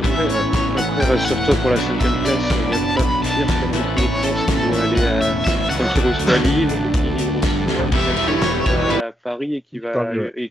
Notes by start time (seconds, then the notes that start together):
0.02 A1 A2 E3 B3 C#4 E4 A4 C#5 E5 B5, kick, closed hi-hat
0.29 C#5, closed hi-hat
0.53 A1, kick, snare, closed hi-hat
0.77 A1 E3 B3 C#4 F#5, closed hi-hat
1.00 A1 G5, kick, closed hi-hat
1.25 E1 F#5, closed hi-hat
1.51 A1, kick, snare, closed hi-hat
1.75 B1 B2 F#3 B3 D4 F#4 B4 D5, closed hi-hat
2.00 B1 E5, kick, closed hi-hat
2.25 B1 D5, closed hi-hat
2.48 B1 F#3 B3 D4, kick, snare, closed hi-hat
2.73 F#1 A5, closed hi-hat
2.97 B1 B5, kick, closed hi-hat
3.23 B1 A5, closed hi-hat
3.48 E2, kick, snare, closed hi-hat
3.72 A1 A2 E3 B3 C#4 E4 B4 C#5 A5, closed hi-hat
3.76 E4
3.98 A1 C#5, kick, closed hi-hat
4.23 A4, closed hi-hat
4.46 A1 E3 B3 C#4, kick, snare, closed hi-hat
4.72 A1 E5, closed hi-hat
4.96 A1 F#5, kick, closed hi-hat
5.21 E1 E5, closed hi-hat
5.45 A1 E5, kick, snare, closed hi-hat
5.70 C#2 F#5, closed hi-hat
5.94 D2 D3 F#3 A3 D4 F#4 A4 D5, kick, closed hi-hat
5.98 F#4
6.19 D2, closed hi-hat
6.33 snare
6.45 D2, kick, snare, closed hi-hat
6.68 A1 F#3 A3 D4, closed hi-hat
6.94 D2, kick, closed hi-hat
7.17 D2, closed hi-hat
7.42 G2, kick, snare, closed hi-hat
7.67 D2, snare
7.79 floor tom
7.92 E1 E2 B2 E3 G3 B3 E4 G4 B4 E5 B5, kick, crash
8.16 E1 E2 B2 E3 G3 B3 E4 G4, ride
8.28 C#5
8.41 E1 E2 B2 E3 G3 B3 E4 G4, snare, ride
8.66 E1 E2 B2 E3 G3 B3 E4 G4 C#5, kick, ride
8.90 G1 E2 B2 E3 G3 B3 E4 G4 B4, ride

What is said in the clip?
Après, Ouais. après rassure-toi pour la cinquième place, il n'y a pas pire calendrier que Lens qui doit aller à. enfin, qui reçoit Lille, qui reçoit Monaco, qui va à Paris et qui va et